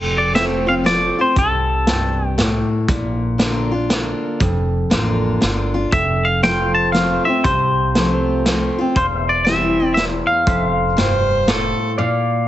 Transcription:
Already playing: F1 F2
0.18 D5
0.34 F3 A3 C4 F4 E5, snare, closed hi-hat
0.66 C4 F4 F5
0.84 F3 A3 C4 F4 D5, snare, closed hi-hat
1.19 C4 F4 C5
1.36 C2 C3 A4, kick, closed hi-hat
1.87 G2, snare, closed hi-hat
2.27 G4
2.38 A2, snare, closed hi-hat
2.88 A#1 A#2, kick, closed hi-hat
3.38 D3 A#3 D4 F4, snare, closed hi-hat
3.71 D4 F4
3.89 D3 A#3 D4 F4, snare, closed hi-hat
4.40 F1 F2, kick, closed hi-hat
4.90 A1 D3 A#3 D4 F4, snare, closed hi-hat
5.41 G1 D3 A#3 D4 F4, snare, closed hi-hat
5.74 D4 F4
5.92 F1 F2 E5, kick, closed hi-hat
6.25 F5
6.42 F3 A3 C4 F4 C5 F5 G5, snare, closed hi-hat
6.75 A5
6.92 F3 A3 C4 F4 F5, snare, closed hi-hat
7.25 C4 F4 E5
7.44 C2 C3 C5, kick, closed hi-hat
7.95 F3 A3 C4 F4, snare, closed hi-hat
8.45 F3 A3 C4 F4, snare, closed hi-hat
8.78 C4 F4
8.96 E1 E2 C5 F5, kick, closed hi-hat
9.17 E5
9.29 D5
9.45 E3 G3 C4 E5, snare, closed hi-hat
9.49 E4
9.80 C4 E4
9.94 E2 E5, snare, closed hi-hat
10.27 F5
10.47 F1 F2 C5 E5, kick, closed hi-hat
10.69 F5
10.97 G2 C5, snare, closed hi-hat
11.48 A2 A4, snare, closed hi-hat
11.98 A#2 D5 F5

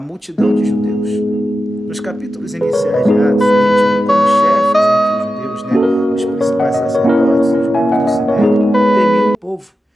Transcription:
0.38 G#3 B3 D#4
0.43 G#4
2.61 G#4 B4
2.74 A#4 C#5
2.94 B4 D#5
3.05 G#3 B3 D#4
3.10 G#4
3.41 B4
4.09 C#5
4.75 D#5
5.71 A#3 C#4 F#4
5.76 A4
5.83 A#4
6.41 A#4 C#5
6.60 D#5 F#5
6.74 D#5
6.95 A#4 C#5
7.04 A#3 C#4 E4
7.09 A#4
7.74 E5 G#5
7.92 D#5 F#5
8.07 D#5
8.28 A#4 C#5
8.38 G#3 B3 D#4
8.44 G#4
8.74 B4

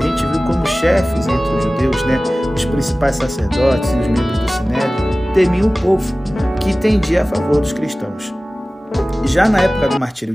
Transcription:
Already playing: F#1 E3 A3 B3 E4 G#4
0.01 E5, kick, cabasa
0.20 mid tom
0.33 F#1, low conga, cabasa
0.51 kick, cabasa
0.66 E5, cross-stick, cabasa
0.83 C#2
0.97 mid tom, cabasa
1.15 high conga, low conga, cabasa
1.25 F#1 A3 B3 C#5, kick, cabasa
1.30 E4 G#4
1.61 cabasa
1.79 F#1, kick, mid tom, cabasa
1.93 B4, cross-stick, cabasa
2.11 high conga
2.21 A3 B3
2.25 E4 B4, cabasa
2.43 F#1, cabasa
2.57 mid tom, cabasa
2.88 F#1, kick, low conga, cabasa
3.08 cabasa
3.20 cross-stick, cabasa
3.38 C#2, kick, mid tom
3.52 D4, cabasa
3.71 high conga, low conga, cabasa
3.80 B1 A3 C#5, kick
3.85 D4 F#4, cabasa
4.16 E4, mid tom, cabasa
4.34 B1, kick, cabasa
4.48 F#4, cross-stick, cabasa
4.67 high conga
4.75 A3 C#4 B4
4.80 D4 F#4 A4, cabasa
4.98 B1, mid tom, cabasa
5.12 kick, cabasa
5.44 B1, low conga, cabasa
5.62 kick, cabasa
5.76 cross-stick, mid tom, cabasa
5.94 F#1
6.07 cabasa
6.25 high conga, low conga, cabasa
6.36 B1 A3 C#4, kick, cabasa
6.41 D4 F#4
6.57 mid tom
6.71 cabasa
6.89 B1, kick, cabasa
7.03 cross-stick, cabasa
7.21 high conga
7.32 A3 C#4, mid tom, cabasa
7.37 D4 A4
7.52 B1, low conga, cabasa
8.91 F#1 E3 A3 B3 G#5, kick, open hi-hat, cabasa
8.96 E4 G#4
9.13 open hi-hat
9.26 kick, cabasa
9.45 F#1, open hi-hat, cabasa
9.58 B4, cross-stick, mid tom, open hi-hat, cabasa
9.77 high conga
9.87 A3 B3 G#4
9.91 E4 G#5, cabasa

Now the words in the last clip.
gente viu como chefes entre os judeus, né, os principais sacerdotes e os membros do sinédrio, temiam o povo, que tendia a favor dos cristãos. Já na época do martírio